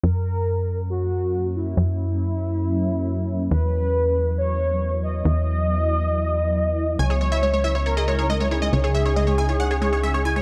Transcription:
X:1
M:4/4
L:1/16
Q:1/4=138
K:F#mix
V:1 name="Supersaw synth"
z16 | z16 | z16 | z16 |
g c c e c c e c c d c c d c c d | c c e c d c g c f c c c e c g c |]
V:2 name="Soft synth lead"
A8 F6 E2- | E16 | B8 c6 d2- | d16 |
c8 A6 G2- | G16 |]
V:3 name="Ambient pad"
[F,A,C]16- | [F,A,C]16 | [F,B,E]16- | [F,B,E]16 |
[C,CDG]16- | [C,CDG]16 |]
V:4 name="Synth arpeggio sound"
z16 | z16 | z16 | z16 |
G, G G, E G, G, E E c G G, G G, G, E G, | G, G G, E G, G, E E c G G, G G, G, E G, |]
V:5 name="Analog synth bass" clef=bass
F,,16 | F,,16 | E,,16 | E,,16 |
C,,16 | C,,16 |]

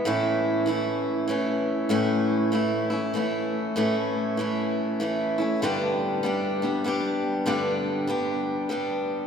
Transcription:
X:1
M:3/4
L:1/8
Q:"Swing" 1/4=97
K:A
V:1 name="Steel-string acoustic guitar"
[A,,E,A,CE]2 [E,A,CE]2 [E,A,CE]2 | [A,,E,A,CE]2 [E,A,CE] [A,CE] [E,A,CE]2 | [A,,E,A,CE]2 [E,A,CE]2 [E,A,CE] [A,CE] | [=G,,D,=G,B,D=G]2 [G,B,DG] [G,B,DG] [G,B,DG]2 |
[=G,,D,=G,B,D=G]2 [G,B,DG]2 [G,B,DG]2 |]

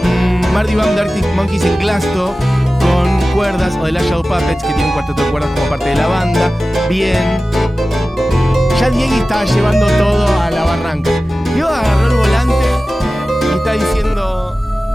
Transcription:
X:1
M:3/4
L:1/8
Q:"Swing" 1/4=153
K:Am
V:1 name="Steel-string acoustic guitar"
^c ^F A c ^d c | B A G A ^G F | E F G ^G =G E | z4 f g |
^g3 e d f | e f d B c z | e B2 c d c | B c2 d e d |
^c ^d2 ^f d =d- | d2 z4 | e B2 c d c | B c4 z |]
V:2 name="Steel-string acoustic guitar"
[B,,^F,A,^D^F] z [B,,F,A,DF] [A,DF] [B,,F,A,DF] [A,DF] | [E,B,D^G] z [E,B,DG] [B,DG] [E,B,DG] [B,DG] | [C,G,B,EG] z [C,G,B,EG] [B,EG] [C,G,B,EG] [B,EG] | [D,F,CDA] z [D,F,CDA] [CDA] [D,F,CDA] [CDA] |
[E,B,D^G] z [E,B,DG] [B,DG] [E,B,DG] [B,DG] | [E,G,CEA] z [E,G,CEA] [CEA] [E,G,CEA] [CEA] | [E,G,CEA] z [E,G,CEA] [CEA] [E,G,CEA] [CEA] | [F,CEA] z [F,CEA] [CEA] [F,CEA] [CEA] |
[B,,^F,A,^D^F] z [B,,F,A,DF] [A,DF] [B,,F,A,DF] [A,DF] | [E,B,D^G] z [E,B,DG] [B,DG] [E,B,DG] [B,DG] | [C,G,B,EG] z [C,G,B,EG] [B,EG] [C,G,B,EG] [B,EG] | [D,F,CDA] z [D,F,CDA] [CDA] [D,F,CDA] [CDA] |]
V:3 name="Steel-string acoustic guitar"
[B,,^D,^F,B,^DA] z [B,,D,F,B,DA] z [B,,D,F,B,DA] z | [E,B,D^GB] z [E,B,DGB] z [E,B,DGB] z | [C,G,B,EG] z [C,G,B,EG] z [C,G,B,EG] z | [D,F,CDA] z [D,F,CDA] z [D,F,CDA] z |
[E,B,D^GB] z [E,B,DGB] z [E,B,DGB] z | [E,G,CEA] z [E,G,CEA] z [E,G,CEA] z | [E,G,CEA] z [E,G,CEA] z [E,G,CEA] z | [F,A,CEA] z [F,A,CEA] z [F,A,CEA] z |
[B,,^D,^F,B,^DA] z [B,,D,F,B,DA] z [B,,D,F,B,DA] z | [E,B,D^GB] z [E,B,DGB] z [E,B,DGB] z | [C,G,B,EG] z [C,G,B,EG] z [C,G,B,EG] z | [D,F,CDA] z [D,F,CDA] z [D,F,CDA] z |]
V:4 name="Upright bass" clef=bass
B,,,2 ^C,,2 ^D,,2 | E,,6 | C,,6 | D,,6 |
E,,6 | A,,,6 | A,,,6 | F,,,6 |
B,,,6 | E,,6 | C,,6 | D,,6 |]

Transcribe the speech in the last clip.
mmm, Marty Bam de Arctic Monkeys en Glasto con cuerdas o de Last Shadow Puppets que tiene un cuarteto de cuerdas como parte de la banda. Bien. Ya Diego estaba llevando todo a la barranca. Diego agarró el volante y está diciendo,